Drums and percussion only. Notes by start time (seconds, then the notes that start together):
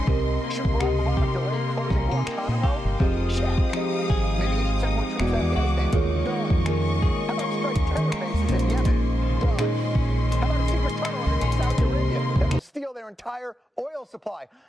0.07 kick
0.65 kick
0.80 finger snap
1.17 kick
1.90 kick
2.27 finger snap
2.63 kick
3.00 kick
3.58 kick
3.73 finger snap
4.10 kick
5.20 finger snap
5.93 kick, closed hi-hat
6.50 kick
6.66 finger snap, closed hi-hat
7.02 kick
7.39 closed hi-hat
7.76 kick, closed hi-hat
7.97 closed hi-hat
8.12 finger snap, closed hi-hat
8.49 closed hi-hat
8.59 closed hi-hat
8.70 closed hi-hat
8.78 closed hi-hat
8.85 kick, closed hi-hat
9.43 kick
9.59 finger snap, closed hi-hat
9.95 kick
10.32 closed hi-hat
10.68 closed hi-hat
10.89 closed hi-hat
11.05 finger snap, closed hi-hat
11.41 closed hi-hat
11.52 closed hi-hat
11.63 closed hi-hat
11.70 closed hi-hat
11.78 kick, closed hi-hat
12.36 kick
12.51 finger snap, closed hi-hat